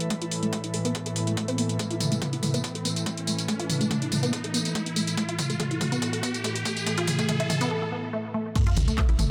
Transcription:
Already playing: synth drone A2 E3, analog synth pad A4 E5 B5, riser
0.00 closed hi-hat
0.10 synth arpeggio sound A3, kick, closed hi-hat
0.22 synth arpeggio sound F4, closed hi-hat
0.31 open hi-hat
0.43 synth arpeggio sound A3, closed hi-hat
0.53 synth arpeggio sound A3, kick, closed hi-hat
0.64 synth arpeggio sound E4, closed hi-hat
0.74 synth arpeggio sound A3, open hi-hat
0.85 synth arpeggio sound B3, closed hi-hat
0.95 synth arpeggio sound A4, kick, closed hi-hat
1.06 synth arpeggio sound A4, closed hi-hat
1.16 synth arpeggio sound A4, open hi-hat
1.27 synth arpeggio sound A3, closed hi-hat
1.37 synth arpeggio sound A3, kick, closed hi-hat
1.48 synth arpeggio sound C4, closed hi-hat
1.58 synth arpeggio sound B3, open hi-hat
1.69 closed hi-hat
1.79 synth arpeggio sound A3, kick, closed hi-hat, tambourine
1.91 synth arpeggio sound F4, closed hi-hat
2.00 open hi-hat, mid tom, tambourine
2.12 synth arpeggio sound A3, closed hi-hat, tambourine
2.22 synth arpeggio sound A3, kick, closed hi-hat, mid tom, tambourine
2.33 synth arpeggio sound E4, closed hi-hat
2.43 synth arpeggio sound A3, open hi-hat, mid tom, tambourine
2.54 synth arpeggio sound B3, closed hi-hat, tambourine
2.64 synth arpeggio sound A4, kick, closed hi-hat, tambourine
2.75 synth arpeggio sound A4, closed hi-hat
2.85 synth arpeggio sound B3, open hi-hat, tambourine
2.96 closed hi-hat, tambourine
3.06 synth arpeggio sound A3, kick, closed hi-hat, tambourine
3.17 closed hi-hat
3.27 synth arpeggio sound A3, open hi-hat, tambourine
3.38 closed hi-hat, tambourine
3.48 synth arpeggio sound A3, kick, closed hi-hat, tambourine
3.60 synth arpeggio sound F4, closed hi-hat
3.70 open hi-hat, mid tom, tambourine
3.81 synth arpeggio sound A3, closed hi-hat, tambourine
3.91 synth arpeggio sound A3, kick, closed hi-hat, mid tom, tambourine
4.02 synth arpeggio sound E4, closed hi-hat
4.12 synth arpeggio sound A3, open hi-hat, mid tom, tambourine
4.23 synth arpeggio sound B3, closed hi-hat, tambourine
4.33 synth arpeggio sound A4, kick, closed hi-hat, tambourine
4.44 synth arpeggio sound A4, closed hi-hat
4.54 synth arpeggio sound B3, open hi-hat, tambourine
4.65 closed hi-hat, tambourine
4.75 synth arpeggio sound A3, kick, closed hi-hat, tambourine
4.86 closed hi-hat
4.96 synth arpeggio sound A3, open hi-hat, tambourine
5.07 closed hi-hat, tambourine
5.17 synth arpeggio sound A3, kick, closed hi-hat, tambourine
5.29 synth arpeggio sound F4, closed hi-hat
5.39 kick, open hi-hat, mid tom, tambourine
5.50 synth arpeggio sound A3, closed hi-hat, tambourine
5.60 synth arpeggio sound A3, kick, closed hi-hat, mid tom, tambourine
5.71 synth arpeggio sound E4, closed hi-hat
5.81 synth arpeggio sound A3, kick, open hi-hat, mid tom, tambourine
5.92 synth arpeggio sound B3, closed hi-hat, tambourine
6.02 synth arpeggio sound A4, kick, closed hi-hat, tambourine
6.13 synth arpeggio sound A4, closed hi-hat
6.23 synth arpeggio sound B3, kick, open hi-hat, tambourine
6.34 closed hi-hat, tambourine
6.44 synth arpeggio sound A3, kick, closed hi-hat, tambourine
6.56 closed hi-hat
6.65 synth arpeggio sound A3, kick, open hi-hat, tambourine
6.77 closed hi-hat, tambourine
6.86 synth arpeggio sound A3, kick, closed hi-hat, tambourine
6.98 synth arpeggio sound F4, kick, closed hi-hat
7.07 kick, open hi-hat, mid tom, tambourine
7.19 synth arpeggio sound A3, kick, closed hi-hat, tambourine
7.29 synth arpeggio sound A3, kick, closed hi-hat, mid tom, tambourine
7.40 synth arpeggio sound E4, kick, closed hi-hat
7.50 synth arpeggio sound A3, kick, open hi-hat, mid tom, tambourine
7.61 synth arpeggio sound B3, kick, closed hi-hat, tambourine
7.71 synth arpeggio sound A4
7.82 synth arpeggio sound A4
7.92 synth arpeggio sound B3
8.13 synth arpeggio sound A3
8.34 synth arpeggio sound A3
8.55 synth drone A2 E3, synth arpeggio sound A3, analog synth pad A4, kick, closed hi-hat, crash, ride, tambourine, sub drop
8.67 synth arpeggio sound F4, closed hi-hat
8.77 analog synth bass A1, analog synth pad E5, open hi-hat, mid tom, tambourine
8.88 synth arpeggio sound A3, closed hi-hat, tambourine
8.98 synth arpeggio sound A3, kick, clap, closed hi-hat, mid tom, ride, tambourine
9.09 analog synth bass A1, synth arpeggio sound E4, closed hi-hat
9.19 analog synth bass A1, synth arpeggio sound A3, open hi-hat, mid tom, tambourine

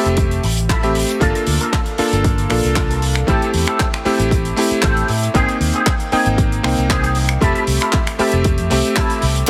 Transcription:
Already playing: electric grand piano A3 C4 G4 E5
0.06 fingered electric bass F1, closed hi-hat
0.17 muted clean electric guitar stroke, kick, closed hi-hat
0.31 closed hi-hat
0.43 fingered electric bass A1, muted clean electric guitar stroke, open hi-hat
0.57 muted clean electric guitar stroke, closed hi-hat
0.69 clean electric guitar E4 F4 A4, kick, clap, closed hi-hat
0.83 electric grand piano A3 C4 G4 E5, closed hi-hat
0.95 open hi-hat
1.09 closed hi-hat
1.20 fingered electric bass G1, electric grand piano A#3 D4 F4 A4, clean electric guitar A#3 F4 A4, kick, closed hi-hat
1.35 closed hi-hat
1.47 fingered electric bass D2, open hi-hat
1.60 clean electric guitar A#3 F4 A4, closed hi-hat
1.73 kick, clap, closed hi-hat
1.86 closed hi-hat
1.98 clean electric guitar A#3 F4 A4, electric grand piano A#3 D4 F4 A4, muted fingered electric bass stroke, open hi-hat
2.13 fingered electric bass G1, closed hi-hat
2.24 muted clean electric guitar stroke, kick, closed hi-hat
2.38 closed hi-hat
2.50 fingered electric bass A#1, electric grand piano A#3 D4 F4 A4, finger snap, muted clean electric guitar stroke, open hi-hat
2.64 fingered electric bass C2, muted clean electric guitar stroke, closed hi-hat
2.75 clean electric guitar A#3 F4 A4, kick, clap, closed hi-hat
2.91 closed hi-hat
3.02 open hi-hat
3.15 finger snap, closed hi-hat
3.27 fingered electric bass A1, electric grand piano A3 C4 E4 G4, clean electric guitar C4 G4 A4, kick, closed hi-hat
3.42 closed hi-hat
3.54 fingered electric bass E2, open hi-hat
3.67 clean electric guitar C4 G4 A4, finger snap, closed hi-hat
3.80 kick, clap, closed hi-hat
3.94 finger snap, closed hi-hat
4.05 electric grand piano A3 C4 E4 G4, clean electric guitar C4 G4 A4, muted fingered electric bass stroke, open hi-hat
4.19 fingered electric bass A1, closed hi-hat
4.31 muted clean electric guitar stroke, kick, closed hi-hat
4.45 closed hi-hat
4.56 electric grand piano A3 C4 E4 G4, muted clean electric guitar stroke, open hi-hat
4.71 muted fingered electric bass stroke, closed hi-hat
4.82 fingered electric bass A1, clean electric guitar C4 G4 A4, kick, clap, closed hi-hat
4.97 closed hi-hat
5.08 fingered electric bass A2, open hi-hat
5.23 closed hi-hat
5.34 fingered electric bass G#1, electric grand piano A#3 C4 D#4 G5, clean electric guitar C4 G4 G#4, kick, closed hi-hat
5.49 closed hi-hat
5.61 fingered electric bass D#2, open hi-hat
5.74 clean electric guitar C4 G4 G#4, closed hi-hat
5.86 kick, clap, closed hi-hat
6.00 closed hi-hat
6.12 electric grand piano A#3 C4 D#4 G5, clean electric guitar C4 G4 G#4, muted fingered electric bass stroke, open hi-hat
6.26 fingered electric bass G#1, closed hi-hat
6.38 muted clean electric guitar stroke, kick, closed hi-hat
6.52 closed hi-hat
6.63 fingered electric bass C2, electric grand piano A#3 C4 D#4 G5, finger snap, muted clean electric guitar stroke, open hi-hat
6.77 fingered electric bass C2, muted clean electric guitar stroke, closed hi-hat
6.89 clean electric guitar C4 G4 G#4, kick, clap, closed hi-hat
7.04 closed hi-hat
7.15 open hi-hat
7.29 finger snap, closed hi-hat
7.41 fingered electric bass F1, electric grand piano A3 C4 G4 E5, clean electric guitar E4 F4 A4, kick, closed hi-hat
7.55 closed hi-hat
7.67 fingered electric bass C2, open hi-hat
7.81 clean electric guitar E4 F4 A4, finger snap, closed hi-hat
7.93 kick, clap, closed hi-hat
8.07 finger snap, closed hi-hat
8.19 electric grand piano A3 C4 G4 E5, clean electric guitar E4 F4 A4, muted fingered electric bass stroke, open hi-hat
8.32 fingered electric bass F1, closed hi-hat
8.44 muted clean electric guitar stroke, kick, closed hi-hat
8.58 fingered electric bass F2, closed hi-hat
8.70 fingered electric bass C2, electric grand piano A3 C4 G4 E5, muted clean electric guitar stroke, open hi-hat
8.84 muted clean electric guitar stroke, closed hi-hat
8.96 clean electric guitar E4 F4 A4, kick, clap, closed hi-hat
9.10 closed hi-hat
9.22 fingered electric bass C2, open hi-hat
9.36 closed hi-hat

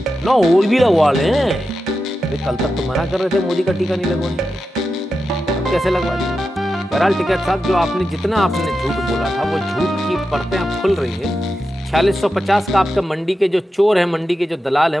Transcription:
0.06 fingered electric bass C2, cowbell, long guiro
0.24 high conga
0.42 upright piano C4 D#4 G4, cowbell, high conga, short guiro
0.61 short guiro
0.78 fingered electric bass G2, cowbell, low conga, long guiro
1.14 fingered electric bass D#2, upright piano C4 D#4 G4, cowbell, high conga, low conga, short guiro
1.33 short guiro
1.51 fingered electric bass G1, cowbell, low conga, long guiro
1.69 high conga
1.86 upright piano B3 D4 G4, cowbell, high conga, short guiro
2.05 short guiro
2.23 fingered electric bass D2, cowbell, low conga, long guiro
2.42 upright piano G5
2.59 fingered electric bass B1, upright piano B3 D4 G4 F5, cowbell, high conga, low conga, low timbale, short guiro
2.77 short guiro
2.95 fingered electric bass C2, cowbell, low conga, long guiro
3.31 upright piano C4 D#4 G4, cowbell, high conga, short guiro
3.50 short guiro
3.67 fingered electric bass G2, cowbell, low conga, long guiro
4.03 fingered electric bass D#2, upright piano C4 D#4 G4, cowbell, high conga, short guiro
4.22 short guiro
4.39 fingered electric bass G1, cowbell, long guiro
4.75 upright piano B3 D4 G4, cowbell, high conga, short guiro
4.94 short guiro
5.11 fingered electric bass D2, cowbell, low conga, long guiro
5.30 high timbale
5.47 fingered electric bass B1, upright piano B3 D4 G4, cowbell, high conga, high timbale, short guiro
5.65 transistor combo organ C5, low timbale, short guiro
5.84 fingered electric bass C2, long guiro
6.02 transistor combo organ F4, high conga
6.20 upright piano C4 D#4 G4, high conga, short guiro
6.38 transistor combo organ G4, short guiro
6.56 fingered electric bass G2, transistor combo organ G4, long guiro
6.74 transistor combo organ F4
6.92 fingered electric bass G2, upright piano C4 D#4 G4, transistor combo organ D#4, high conga, short guiro
7.09 transistor combo organ D#4, short guiro
7.27 fingered electric bass A#1, transistor combo organ F4, long guiro
7.45 transistor combo organ D4
7.64 upright piano A#3 D4 F4, transistor combo organ D4, high conga, short guiro
7.82 short guiro
8.00 fingered electric bass F2, long guiro
8.35 fingered electric bass F2, upright piano A#3 D4 F4, high conga, short guiro
8.53 transistor combo organ C5, short guiro
8.71 fingered electric bass C2, long guiro
8.89 transistor combo organ F4, high conga
9.07 upright piano C4 D#4 G4, high conga, short guiro
9.24 transistor combo organ G4, short guiro
9.42 fingered electric bass G2, transistor combo organ G4, long guiro
9.61 transistor combo organ F4
9.78 fingered electric bass G2, upright piano C4 D#4 G4, transistor combo organ D#4, high conga, short guiro
9.97 transistor combo organ D#4, short guiro
10.15 fingered electric bass A#1, transistor combo organ D4, long guiro
10.33 transistor combo organ F4, high conga
10.51 upright piano A#3 D4 F4, transistor combo organ F4, high conga, short guiro
10.70 short guiro
10.87 fingered electric bass F2, long guiro
11.23 fingered electric bass F2, upright piano A#3 D4 F4, high conga, short guiro
11.42 short guiro
11.60 fingered electric bass C2, long guiro
11.95 upright piano C4 D#4 G4, high conga, short guiro
12.14 short guiro
12.31 fingered electric bass G2, long guiro
12.68 fingered electric bass C2, upright piano C4 D#4 G4, high conga, short guiro
12.85 short guiro

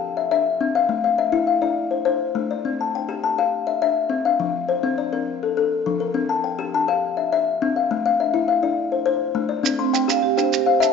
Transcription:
Already playing: kalimba G4 F5 A5
0.17 kalimba E5
0.31 kalimba E5
0.61 kalimba C4
0.75 kalimba F5
0.89 kalimba A3
1.04 kalimba F5
1.18 kalimba E5
1.32 kalimba E4
1.47 kalimba F5
1.62 kalimba E4 D5
1.91 kalimba C5
2.05 kalimba C5
2.35 kalimba A3
2.51 kalimba D5
2.65 kalimba C4
2.81 kalimba A5
2.95 kalimba G5
3.09 kalimba G4
3.24 kalimba A5
3.38 kalimba G4 F5
3.67 kalimba E5
3.82 kalimba E5
4.10 kalimba C4
4.25 kalimba F5
4.40 kalimba F3
4.69 kalimba C5
4.83 kalimba C4
4.98 kalimba D5
5.12 kalimba C4 A#4
5.43 kalimba A4
5.57 kalimba A4
5.86 kalimba F3
6.00 kalimba A#4
6.14 kalimba C4
6.29 kalimba A5
6.44 kalimba G5
6.59 kalimba G4
6.75 kalimba A5
6.88 kalimba G4 F5
7.17 kalimba E5
7.33 kalimba E5
7.62 kalimba C4
7.76 kalimba F5
7.91 kalimba A3
8.06 kalimba F5
8.20 kalimba E5
8.34 kalimba E4
8.48 kalimba F5
8.63 kalimba E4 D5
8.92 kalimba C5
9.06 kalimba C5
9.35 kalimba A3
9.49 kalimba D5
9.63 kalimba C4, maracas
9.79 marimba C4, kalimba C6
9.93 kalimba G5, maracas
10.08 kalimba G4, marimba F5, maracas
10.23 marimba G4
10.37 kalimba G4 G5, marimba C5, maracas
10.53 marimba G4, maracas
10.66 marimba C5, kalimba F5
10.80 kalimba E5, marimba A5, maracas

